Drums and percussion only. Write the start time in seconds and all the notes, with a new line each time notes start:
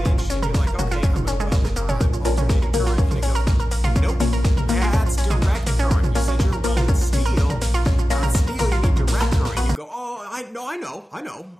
0.05 kick, closed hi-hat, mid tom, shaker
0.18 shaker
0.30 snare, closed hi-hat, shaker
0.43 mid tom, shaker
0.54 kick, snare, closed hi-hat, shaker
0.67 shaker
0.79 closed hi-hat, mid tom, shaker
0.91 snare, shaker
1.03 kick, closed hi-hat, shaker
1.16 mid tom, shaker
1.27 snare, closed hi-hat, shaker
1.40 shaker
1.52 kick, snare, closed hi-hat, mid tom, shaker
1.64 snare, shaker
1.76 closed hi-hat, shaker
1.89 mid tom, shaker
2.01 kick, closed hi-hat, mid tom, shaker
2.13 closed hi-hat, shaker
2.25 snare, closed hi-hat, open hi-hat, shaker
2.38 mid tom, shaker
2.49 kick, snare, closed hi-hat, shaker
2.62 shaker
2.74 closed hi-hat, open hi-hat, mid tom, shaker
2.86 snare, shaker
2.98 kick, open hi-hat, shaker
3.11 mid tom, shaker
3.23 closed hi-hat, open hi-hat, shaker
3.35 shaker
3.47 kick, snare, closed hi-hat, mid tom, shaker
3.59 closed hi-hat, shaker
3.71 closed hi-hat, open hi-hat, shaker
3.84 closed hi-hat, mid tom, shaker
3.96 kick, closed hi-hat, shaker
4.08 shaker
4.20 snare, closed hi-hat, open hi-hat, mid tom, shaker
4.33 shaker
4.44 kick, snare, closed hi-hat, shaker
4.57 mid tom, shaker
4.69 closed hi-hat, open hi-hat, shaker
4.81 snare, shaker
4.93 kick, closed hi-hat, mid tom, shaker
5.06 shaker
5.17 snare, closed hi-hat, open hi-hat, shaker
5.30 mid tom, shaker
5.42 kick, snare, closed hi-hat, shaker
5.55 snare, shaker
5.66 closed hi-hat, open hi-hat, mid tom, shaker
5.79 shaker
5.91 kick, closed hi-hat, shaker
6.03 closed hi-hat, mid tom, shaker
6.15 snare, closed hi-hat, open hi-hat, shaker
6.28 shaker
6.39 kick, snare, closed hi-hat, mid tom, shaker
6.52 shaker
6.64 closed hi-hat, open hi-hat, shaker
6.77 snare, mid tom, shaker
6.88 kick, open hi-hat, shaker
7.01 shaker
7.13 closed hi-hat, open hi-hat, mid tom, shaker
7.25 shaker
7.37 kick, snare, closed hi-hat, shaker
7.50 closed hi-hat, mid tom, shaker
7.62 snare, closed hi-hat, open hi-hat, shaker
7.74 closed hi-hat, shaker
7.85 kick, snare, closed hi-hat, mid tom, shaker
7.99 shaker
8.10 snare, closed hi-hat, open hi-hat, shaker
8.23 mid tom, shaker
8.34 kick, snare, closed hi-hat, shaker
8.47 shaker
8.59 closed hi-hat, open hi-hat, mid tom, shaker
8.72 snare, shaker
8.84 kick, closed hi-hat, shaker
8.96 mid tom, shaker
9.07 snare, closed hi-hat, open hi-hat, shaker
9.20 snare, closed hi-hat, shaker
9.31 kick, snare, closed hi-hat, mid tom, shaker
9.45 snare, closed hi-hat, shaker
9.57 closed hi-hat, open hi-hat, shaker
9.69 mid tom, shaker